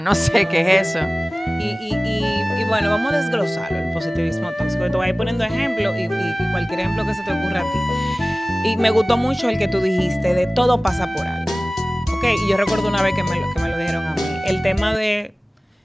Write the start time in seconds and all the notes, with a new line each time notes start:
0.12 E2 E4 D5
0.42 E3
0.71 G4 E5
1.01 E2 F#4
1.31 E4 F#5
1.47 E2
1.62 A2
1.90 B1 D4 E5
2.20 C#4 A5
2.36 G2
2.50 B3
2.80 E2 E4 G5
3.10 E3
3.40 G4 E5
3.70 E2 F#4
4.00 E4 D5
4.15 E2
4.30 A2
4.60 B1 D4
4.90 C#4
5.05 A#1
5.20 B3
5.49 A1 E4 E5
5.80 A2
6.10 G4 G5
6.39 A1 F#4
6.69 E4 A5
6.84 A1
6.99 C#2
7.29 E2 D4 G5
7.59 C#4 B5
7.74 D2
7.89 B3
8.19 F#1 E4 A5
8.49 F#2
8.79 G4 F#5
9.08 F#1 F#4
9.38 E4 E5
9.53 F#1
9.68 B1
9.98 C#2 D4
10.28 C#4
10.43 A1
10.58 B3
10.87 E1 E4 G5, kick, closed hi-hat
11.17 E2, closed hi-hat
11.47 G4 B5, snare, closed hi-hat
11.77 E1 F#4, closed hi-hat
12.07 E4 C#6, kick, closed hi-hat
12.22 E1
12.37 A1, closed hi-hat
12.66 B1 D4 B5, snare, closed hi-hat
12.97 C#4, closed hi-hat
13.12 G1
13.27 B3, closed hi-hat
13.56 E1 E4 G5, kick, closed hi-hat
13.88 E2, closed hi-hat
14.17 G4 F#5, snare, closed hi-hat
14.47 E1 F#4, closed hi-hat
14.77 E4 E5, kick, closed hi-hat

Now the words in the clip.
No sé qué es eso. Y, y, y, bueno, vamos a desglosarlo, el positivismo tóxico. Te voy a ir poniendo ejemplos y, cualquier ejemplo que se te ocurra a ti. Y me gustó mucho el que tú dijiste de todo pasa por algo. ¿ok? Y yo recuerdo una vez que me, lo, que me lo dijeron a mí. El tema de